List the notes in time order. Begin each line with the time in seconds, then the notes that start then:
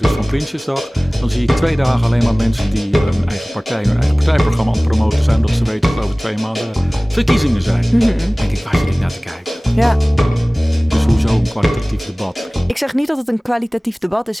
0.03 G#1, kick, cross-stick, closed hi-hat
0.22 closed hi-hat
0.40 closed hi-hat
0.58 closed hi-hat
0.76 closed hi-hat
0.95 F1, closed hi-hat
1.13 G#1, closed hi-hat
1.31 closed hi-hat
1.48 F1, kick, cross-stick, closed hi-hat
1.66 closed hi-hat
1.85 A#1, closed hi-hat
2.03 closed hi-hat
2.21 G#1, closed hi-hat
2.39 closed hi-hat
2.58 G1, closed hi-hat
2.76 closed hi-hat
2.94 F1, kick, cross-stick, closed hi-hat
3.12 closed hi-hat
3.30 open hi-hat
3.48 closed hi-hat
3.66 closed hi-hat
3.84 A#1, closed hi-hat
4.02 D2, closed hi-hat
4.21 closed hi-hat
4.38 A#1, kick, cross-stick, closed hi-hat
4.57 closed hi-hat
4.74 D#2, closed hi-hat
4.93 closed hi-hat
5.11 D2, closed hi-hat
5.29 kick, closed hi-hat
5.48 A#1, closed hi-hat
5.65 closed hi-hat
5.83 G#1, kick, cross-stick, closed hi-hat
6.02 closed hi-hat
6.19 closed hi-hat
6.38 closed hi-hat
6.55 closed hi-hat
6.74 F1, closed hi-hat
6.92 G#1, closed hi-hat
7.10 closed hi-hat
7.28 F1, kick, cross-stick, closed hi-hat
7.46 closed hi-hat
7.65 A#1, closed hi-hat
7.83 closed hi-hat
8.01 G#1, closed hi-hat
8.19 closed hi-hat
8.37 G1, closed hi-hat
8.55 closed hi-hat
8.73 F1, kick, cross-stick, closed hi-hat
8.92 closed hi-hat
9.10 closed hi-hat
9.27 closed hi-hat
9.46 closed hi-hat
9.64 A#1, closed hi-hat
9.82 D2, closed hi-hat
10.00 closed hi-hat
10.18 A#1, kick, cross-stick, closed hi-hat
10.36 closed hi-hat
10.54 D#2, open hi-hat
10.72 closed hi-hat
10.90 D2, closed hi-hat
11.09 kick, closed hi-hat
11.27 A#1, closed hi-hat
11.45 closed hi-hat
11.63 G#1, kick, cross-stick, closed hi-hat
11.82 closed hi-hat
12.00 closed hi-hat
12.18 closed hi-hat
12.35 closed hi-hat
12.54 F1, closed hi-hat